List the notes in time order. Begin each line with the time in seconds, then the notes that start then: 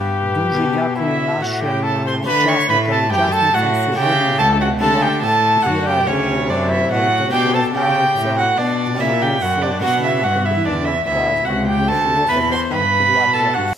Already playing: G2 B3 D4 G4 B4
0.53 B2
0.96 E4 E5
1.40 A2 F#4 F#5
1.61 G4 G5
1.83 A4 A5
2.05 C5 C6
2.23 D3 A3 D4 B5
2.27 D3 B4
2.47 C#5 C#6
2.69 A2 B4 B5
2.90 A4 A5
3.11 F#2 G4 G5
3.33 A4 A5
3.54 A2 F#4 F#5
3.92 A3 E4
3.96 C#3 G4 G5
4.39 C#2 A4 A5
4.60 F#4 F#5
4.79 D3 A3 D4 A4 A5
5.02 G4 G5
5.22 A2 A4 A5
5.63 F#2 F#5
5.67 F#4
5.86 G4 G5
6.07 D2 C#4 C#5
6.49 F#2 D4 D5
6.70 E4 E5
6.90 A2 F#4 F#5
7.30 B2 B3 D4 G4 G5
7.54 A4 A5
7.74 C#3 G4 G5
8.16 A2
8.38 F#4 F#5
8.58 B2 D4 D5
8.97 A#2 C#4 E4 E5
9.22 G4 G5
9.41 F#2 F#4 F#5
9.62 D4 D5
9.80 B2 B3 D4 F#4 F#5
10.04 E4 E5
10.23 G2 F#4 F#5
10.45 E4 E5
10.65 E2 D4 D5
10.85 E4 E5
11.05 D2 E4 E5
11.45 C#2 F#4 F#5
11.67 G4 G5
11.88 D2 A4 A5
12.27 E2 B3 E4 B4 B5
12.31 E2
12.50 C5 C6
12.72 G2 B4 B5
13.13 B2
13.33 A4 A5
13.54 G2 F#4 F#5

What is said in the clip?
Дуже дякую нашим е, учасникам, учасницям. Сьогодні з нами була Віра Геєва, літературознавиця, з нами був письменник Андрій Любка, з нами був філософ Вахтанг Кібуладзе,